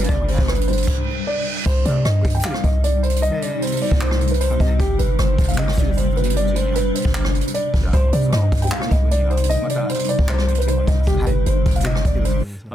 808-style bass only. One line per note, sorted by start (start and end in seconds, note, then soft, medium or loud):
0.09 0.37 G1 loud
0.38 0.85 G1 loud
1.66 1.85 C2 loud
1.85 2.04 C3 loud
2.05 2.24 G2 loud
2.25 2.44 G2 loud
2.64 3.30 C2 loud
3.91 4.57 C2 loud
4.60 4.79 C2 loud
4.80 4.98 G1 loud
4.99 5.18 G1 loud
5.19 5.38 G1 loud
5.38 5.76 G1 loud
5.78 6.91 G1 loud
7.05 7.43 G1 loud
7.74 7.92 G1 loud
7.93 8.12 C2 loud
8.13 8.32 C3 loud
8.32 8.51 G2 loud
8.52 8.71 G2 loud
8.91 9.57 C2 loud
10.19 10.85 C2 loud
10.87 11.06 C2 loud
11.07 11.26 G1 loud
11.27 11.45 G1 loud
11.46 11.65 G1 loud
11.66 12.04 G1 loud
12.05 12.45 G1 loud